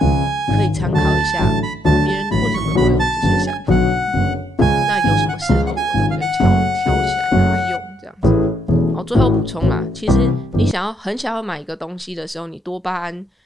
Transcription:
0.00 0.21 C#2 medium
0.00 0.21 C#3 medium
0.00 0.21 F3 medium
0.00 0.21 G#3 medium
0.00 0.21 F4 medium
0.00 0.66 G#5 medium
0.48 0.67 G#1 medium
0.48 0.67 G#2 soft
0.48 0.67 C#3 soft
0.48 0.67 F3 soft
0.48 0.68 G#3 soft
0.48 0.68 F4 soft
0.71 0.94 C2 soft
0.77 0.82 B1 soft
0.82 0.88 C2 soft
0.86 0.93 C#2 medium
0.92 1.12 D2 medium
0.92 1.13 D2 medium
0.92 1.13 D3 medium
0.92 1.12 F#3 medium
0.92 1.12 A3 medium
0.92 1.13 F#4 medium
0.92 1.59 A5 medium
1.39 1.59 A1 medium
1.39 1.59 A2 medium
1.39 1.59 D3 soft
1.39 1.59 F#3 soft
1.39 1.59 A3 soft
1.39 1.59 F#4 medium
1.63 1.73 B5 medium
1.84 2.04 D2 medium
1.84 2.05 D2 medium
1.84 2.04 D3 medium
1.84 2.04 F#3 medium
1.84 2.04 A3 medium
1.84 2.05 F#4 medium
1.84 2.06 A5 medium
2.07 2.29 A5 medium
2.30 2.50 A1 soft
2.30 2.50 A1 medium
2.30 2.50 A2 soft
2.30 2.50 D3 soft
2.30 2.50 F#3 soft
2.30 2.50 A3 soft
2.30 2.50 F#4 soft
2.30 2.55 B5 medium
2.54 2.76 A1 soft
2.54 2.75 C#6 medium
2.59 2.65 G#1 soft
2.65 2.71 A1 medium
2.71 2.77 A#1 medium
2.71 2.95 F#3 medium
2.75 2.95 B1 medium
2.75 2.96 B1 medium
2.75 2.95 B2 medium
2.75 2.95 D3 medium
2.75 2.95 B3 medium
2.75 2.95 F#4 medium
2.75 2.87 B5 medium
3.00 3.42 A5 medium
3.22 3.42 F#1 medium
3.22 3.42 F#1 soft
3.22 3.42 F#2 medium
3.22 3.41 D3 soft
3.22 3.42 F#3 soft
3.22 3.42 B3 soft
3.22 3.42 F#4 medium
3.47 3.57 G#5 medium
3.68 3.87 B1 medium
3.68 3.87 B2 medium
3.68 3.87 D3 medium
3.68 3.87 F#3 medium
3.68 3.87 B3 medium
3.68 3.87 F#4 medium
3.68 4.33 F#5 medium
4.13 4.33 F#1 soft
4.13 4.33 F#1 medium
4.13 4.32 F#2 medium
4.13 4.32 D3 soft
4.13 4.32 F#3 soft
4.13 4.32 B3 soft
4.13 4.32 F#4 soft
4.59 4.78 C#2 medium
4.59 4.78 C#3 medium
4.59 4.78 F3 medium
4.59 4.78 G#3 medium
4.59 4.78 F4 medium
4.59 5.24 G#5 loud
5.04 5.23 G#1 medium
5.04 5.23 G#2 medium
5.04 5.23 C#3 soft
5.04 5.23 F3 soft
5.04 5.24 G#3 soft
5.04 5.23 F4 soft
5.29 5.34 F#5 medium
5.42 5.61 F5 medium
5.49 5.69 C#2 medium
5.49 5.69 C#3 medium
5.49 5.69 F3 medium
5.49 5.69 G#3 medium
5.49 5.69 F4 medium
5.66 5.70 F#5 medium
5.76 6.06 G#5 medium
5.94 6.14 G#1 medium
5.94 6.13 G#2 soft
5.94 6.13 C#3 soft
5.94 6.13 F3 soft
5.94 6.13 G#3 soft
5.94 6.14 F4 soft
6.11 6.15 F5 medium
6.21 7.76 F#5 medium
6.40 6.60 F#1 medium
6.40 6.59 F#2 medium
6.40 6.59 C#3 medium
6.40 6.60 F#3 medium
6.40 6.60 A3 medium
6.40 6.60 F#4 medium
6.86 7.05 C#2 medium
6.86 7.05 C#3 medium
6.86 7.05 F#3 soft
6.86 7.05 A3 soft
6.86 7.06 F#4 soft
7.31 7.51 F#1 medium
7.31 7.51 F#2 medium
7.31 7.51 C#3 medium
7.31 7.51 F#3 medium
7.31 7.51 A3 medium
7.31 7.52 F#4 medium
8.23 8.43 A1 medium
8.23 8.43 A2 medium
8.23 8.43 E3 medium
8.23 8.43 A3 medium
8.23 8.43 C#4 medium
8.23 8.43 G#4 medium
8.68 8.88 E1 medium
8.68 8.89 E1 medium
8.68 8.89 E2 medium
8.68 8.88 E3 medium
8.68 8.88 A3 soft
8.68 8.89 C#4 soft
8.68 8.89 G#4 medium
9.15 9.35 A1 medium
9.15 9.35 A2 medium
9.15 9.34 E3 medium
9.15 9.34 A3 medium
9.15 9.34 C#4 medium
9.15 9.34 F#4 medium
9.61 9.81 A1 medium
9.61 9.81 A2 medium
9.61 9.81 E3 soft
9.61 9.81 A3 soft
9.61 9.81 C#4 soft
9.61 9.81 F#4 medium
10.08 10.27 C2 medium
10.08 10.27 C3 medium
10.08 10.27 E3 medium
10.08 10.27 G3 medium
10.08 10.27 C4 medium
10.08 10.27 G4 medium
10.53 10.71 G1 medium
10.53 10.71 G2 medium
10.53 10.71 E3 medium
10.53 10.71 G3 soft
10.53 10.71 C4 soft
10.53 10.71 G4 medium

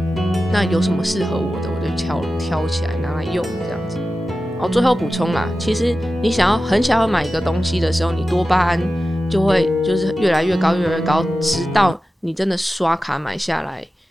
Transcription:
0.00 0.16 E2 medium
0.00 0.18 E3 medium
0.00 0.14 B3 medium
0.00 0.16 G#4 medium
0.16 1.16 F#2 medium
0.16 0.34 F#4 medium
0.34 1.20 A4 medium
0.50 1.16 F#3 medium
0.86 1.21 A3 medium
1.20 2.21 E2 medium
1.20 2.19 G#4 medium
1.54 2.55 E3 medium
1.88 2.19 B3 medium
2.22 3.26 E2 medium
2.22 3.22 G#4 medium
2.57 3.59 E3 medium
2.92 3.23 C#4 medium
3.26 4.25 A2 medium
3.26 3.44 F#4 medium
3.44 4.28 A4 medium
3.60 4.29 E3 medium
3.96 4.26 C#4 medium
4.28 5.32 B2 medium
4.28 5.28 A4 medium
4.64 5.28 F#3 medium
4.99 5.33 A3 soft
5.32 7.40 E2 medium
5.32 7.36 G#4 medium
5.67 8.43 E3 medium
6.02 6.70 B3 medium
6.36 7.40 B2 medium
6.72 7.36 B3 medium
7.06 7.24 C#4 soft
7.24 7.41 E4 soft
7.41 9.48 E2 medium
8.09 8.28 F#4 medium
8.28 9.48 G#4 soft
8.45 9.48 E3 medium
8.80 9.44 B3 medium
9.48 11.17 D#3 medium
10.17 10.34 F#4 medium
10.34 11.54 G#4 soft
10.51 10.85 F#3 medium
10.86 11.19 E3 medium
11.18 11.52 D#3 medium
11.53 11.92 C#3 medium

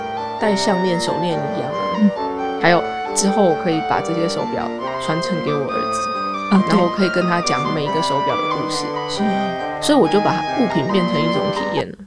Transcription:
0.00 0.36 A2 medium
0.00 0.39 A2 medium
0.00 0.18 A#4 soft
0.00 0.43 A#4 medium
0.00 0.19 G5 medium
0.17 0.41 D4 soft
0.17 0.40 A5 medium
0.39 0.81 C3 medium
0.39 0.84 C3 medium
0.39 1.30 D5 medium
0.39 1.08 A#5 medium
0.64 0.86 D4 soft
0.85 1.28 A#2 medium
0.85 1.26 A#2 medium
0.85 1.09 A#4 soft
1.07 1.30 C5 soft
1.07 1.31 A5 medium
1.29 1.72 A2 medium
1.29 1.70 A2 medium
1.29 1.53 A#4 soft
1.29 2.19 D5 medium
1.29 1.72 G5 medium
1.52 1.74 D4 soft
1.72 2.16 G2 medium
1.72 2.13 G2 medium
1.72 1.96 A#4 medium
1.72 1.96 C6 medium
1.95 2.17 D4 soft
1.95 2.16 A#5 medium
2.16 2.56 F#2 medium
2.16 2.62 F#2 medium
2.16 3.95 A4 medium
2.16 2.24 A5 medium
2.38 2.62 A4 soft
2.38 2.60 G5 medium
2.60 3.04 A2 medium
2.60 3.01 A2 medium
2.60 2.84 D4 medium
2.60 3.07 F#5 medium
2.85 3.06 A4 soft
3.04 3.47 G2 medium
3.04 3.45 G2 medium
3.04 3.28 D4 soft
3.04 3.26 A5 medium
3.27 3.50 A4 soft
3.27 3.73 G5 medium
3.48 3.91 A2 medium
3.48 3.89 A2 medium
3.48 3.72 D4 soft
3.72 3.93 D#4 soft
3.72 3.95 F#5 medium
3.92 4.38 G2 medium
3.92 4.33 G2 medium
3.92 4.81 A#4 medium
3.92 4.40 D5 medium
4.17 4.39 D4 soft
4.36 4.80 A#2 medium
4.36 4.78 A#2 medium
4.36 4.61 A#4 medium
4.36 4.61 A5 medium
4.60 4.82 D4 soft
4.60 4.79 A#5 medium
4.80 5.23 C3 medium
4.80 5.22 C3 medium
4.80 6.26 C5 medium
4.80 4.89 C6 medium
4.87 4.96 A#5 medium
4.94 5.46 C6 medium
5.04 5.26 D#4 soft
5.25 5.68 A#2 medium
5.25 5.65 A#2 medium
5.25 5.48 C5 medium
5.47 5.70 D#4 soft
5.47 5.55 D6 medium
5.68 6.11 A2 medium
5.68 6.08 A2 medium
5.68 6.35 D#6 loud
5.91 6.14 D#4 soft
6.13 6.55 G2 medium
6.13 6.53 G2 medium
6.13 6.37 C5 medium
6.34 6.57 D5 soft
6.34 6.58 D6 medium
6.56 6.99 A#2 medium
6.56 6.96 A#2 medium
6.56 6.79 C5 medium
6.56 7.45 D#5 medium
6.56 6.99 C6 loud
6.79 7.01 D#4 soft
6.99 7.42 A2 medium
6.99 7.39 A2 medium
6.99 7.23 C5 medium
6.99 7.23 F6 medium
7.20 7.43 D#4 medium
7.20 7.44 D#6 medium
7.43 7.83 B2 medium
7.43 7.86 B2 medium
7.43 8.32 D5 medium
7.43 7.65 D6 loud
7.65 7.88 D4 medium
7.65 7.73 C6 medium
7.86 8.27 C3 medium
7.86 8.30 C3 medium
7.86 8.10 D5 medium
7.86 8.31 B5 loud
8.09 8.32 D4 soft
8.30 8.70 D#3 medium
8.30 8.75 D#3 medium
8.30 9.19 B4 medium
8.30 8.53 D6 loud
8.51 8.75 D4 soft
8.51 8.98 C6 loud
8.73 9.13 D3 medium
8.73 9.18 D3 medium
8.73 8.96 D5 medium
8.94 9.16 D#5 soft
8.94 9.18 B5 medium
9.17 9.62 C3 medium
9.17 9.56 C3 medium
9.17 10.04 D#5 medium
9.17 9.60 G5 medium
9.39 9.62 D#4 medium
9.59 9.99 D3 medium
9.59 10.04 D3 medium
9.59 9.83 C5 medium
9.82 10.04 D#4 medium
10.03 10.43 D#3 medium
10.03 10.47 D#3 medium
10.03 10.93 D#5 medium
10.03 10.71 G#5 loud
10.25 10.48 A#4 medium
10.47 10.89 C3 medium
10.47 10.87 C3 medium
10.47 10.70 G4 medium
10.68 10.91 A#4 medium
10.68 10.91 A#5 medium
10.89 11.29 A#2 medium
10.89 11.34 A#2 medium
10.89 11.13 D#4 medium
10.89 11.77 D5 medium
10.89 11.58 C6 loud
11.12 11.35 A#4 medium
11.33 11.77 G2 medium
11.33 11.73 G2 medium
11.33 11.57 G4 medium
11.56 11.77 G#4 soft
11.56 11.78 A#5 loud
11.77 11.81 G#2 medium
11.77 11.81 C5 medium
11.77 11.81 G#5 loud

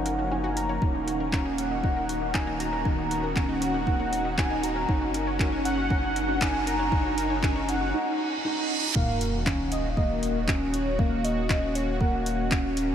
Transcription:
0.00 0.79 F#1 medium
0.00 0.80 F3 medium
0.00 7.90 A#3 medium
0.00 4.85 C#4 medium
0.00 0.20 D#4 medium
0.00 0.33 F#5 medium
0.00 riser medium
0.06 0.11 A#4 medium
0.06 closed hi-hat medium
0.19 0.27 F#4 medium
0.31 0.36 C#4 medium
0.31 0.71 D#4 medium
0.31 0.59 G#5 medium
0.44 0.56 F#4 medium
0.57 0.65 A#4 medium
0.57 0.82 A#5 loud
0.57 closed hi-hat medium
0.69 0.77 C#5 medium
0.82 4.86 D#1 medium
0.82 4.85 D#3 medium
0.82 0.94 C#4 medium
0.82 1.22 D#4 medium
0.82 7.90 F#4 medium
0.82 kick loud
0.95 1.03 D#4 medium
1.07 1.12 F#4 medium
1.07 closed hi-hat medium
1.20 1.28 A#4 medium
1.33 1.72 C#4 medium
1.33 1.45 F#4 medium
1.33 kick medium
1.33 clap medium
1.45 1.58 D#4 medium
1.58 1.66 C#4 medium
1.58 2.35 F#5 medium
1.58 closed hi-hat medium
1.71 1.79 D#4 medium
1.83 2.23 D#4 medium
1.83 1.89 F#4 medium
1.83 kick medium
1.96 2.04 A#4 medium
2.09 2.14 F#4 medium
2.09 closed hi-hat medium
2.22 2.30 D#4 medium
2.34 2.39 C#4 medium
2.34 2.74 D#4 medium
2.34 2.61 G#5 medium
2.34 kick medium
2.34 clap medium
2.47 2.59 D#4 loud
2.60 2.68 F#4 medium
2.60 2.85 A#5 loud
2.60 closed hi-hat medium
2.73 2.81 A#4 medium
2.85 2.97 C#4 medium
2.85 3.25 D#4 medium
2.85 kick medium
2.98 3.06 D#4 medium
3.11 3.16 F#4 medium
3.11 closed hi-hat medium
3.23 3.31 A#4 medium
3.36 3.76 C#4 medium
3.36 3.48 F#4 medium
3.36 kick medium
3.36 clap medium
3.49 3.61 D#4 medium
3.61 3.70 C#4 medium
3.61 4.40 F#5 medium
3.61 closed hi-hat medium
3.74 3.82 D#4 medium
3.87 4.27 D#4 medium
3.87 3.92 F#4 medium
3.87 kick loud
4.00 4.08 A#4 medium
4.13 4.17 F#4 medium
4.13 closed hi-hat medium
4.25 4.33 D#4 medium
4.38 4.43 C#4 medium
4.38 4.77 D#4 medium
4.38 4.66 G#5 medium
4.38 kick loud
4.38 clap medium
4.50 4.63 D#4 loud
4.63 4.71 F#4 medium
4.63 4.89 A#5 loud
4.63 closed hi-hat medium
4.76 4.84 A#4 medium
4.89 7.94 F#1 medium
4.89 5.01 C#4 medium
4.89 6.90 C#4 medium
4.89 5.28 D#4 medium
4.89 kick loud
5.01 5.09 F#4 medium
5.14 5.19 A#4 medium
5.14 closed hi-hat medium
5.27 5.35 C#5 medium
5.39 5.79 C#4 medium
5.39 5.52 A#4 medium
5.39 kick loud
5.39 clap medium
5.52 5.64 F#4 loud
5.65 5.73 C#4 medium
5.65 6.43 F#5 loud
5.65 closed hi-hat medium
5.77 5.86 F#4 medium
5.90 6.30 D#4 medium
5.90 5.95 A#4 medium
5.90 kick loud
6.03 6.11 C#5 medium
6.16 6.21 A#4 medium
6.16 closed hi-hat medium
6.28 6.37 F#4 medium
6.41 6.46 C#4 medium
6.41 6.81 D#4 medium
6.41 6.68 G#5 loud
6.41 kick medium
6.41 clap loud
6.54 6.66 F#4 loud
6.67 6.75 A#4 medium
6.67 6.92 A#5 loud
6.67 closed hi-hat medium
6.79 6.87 C#5 medium
6.92 7.04 C#4 medium
6.92 7.32 D#4 medium
6.92 7.93 D#4 medium
6.92 kick loud
7.05 7.13 F#4 medium
7.17 7.22 A#4 medium
7.17 closed hi-hat medium
7.30 7.38 C#5 medium
7.43 7.82 C#4 medium
7.43 7.55 A#4 medium
7.43 kick loud
7.43 clap medium
7.56 7.68 F#4 loud
7.68 7.76 C#4 medium
7.68 7.92 F#5 medium
7.68 closed hi-hat medium
7.81 7.89 F#4 medium
7.94 8.33 D#4 medium
7.94 reverse cymbal medium
8.45 8.84 D#4 medium
8.95 12.94 D#1 medium
8.95 12.94 D#3 medium
8.95 9.35 A#3 medium
8.95 12.94 A#3 medium
8.95 12.94 C#4 medium
8.95 12.94 F#4 medium
8.95 9.43 F5 loud
8.95 kick loud
8.95 sub drop medium
9.21 closed hi-hat medium
9.46 9.86 C#4 medium
9.46 kick loud
9.46 clap loud
9.72 9.89 D#5 loud
9.72 closed hi-hat medium
9.90 9.99 F5 medium
9.97 10.37 A#3 medium
9.97 10.48 D#5 loud
9.97 kick loud
10.23 closed hi-hat medium
10.48 10.87 C#4 medium
10.48 kick loud
10.48 clap loud
10.74 11.01 C#5 medium
10.74 closed hi-hat medium
10.99 11.38 A#3 medium
10.99 11.26 F5 loud
10.99 kick loud
11.24 11.77 D#5 loud
11.24 closed hi-hat medium
11.50 11.89 C#4 medium
11.50 kick loud
11.50 clap medium
11.75 12.00 C#5 loud
11.75 closed hi-hat medium
12.00 12.40 A#3 medium
12.00 12.73 F#5 loud
12.00 kick loud
12.26 closed hi-hat medium
12.51 12.91 C#4 medium
12.51 kick loud
12.51 clap loud
12.77 closed hi-hat medium

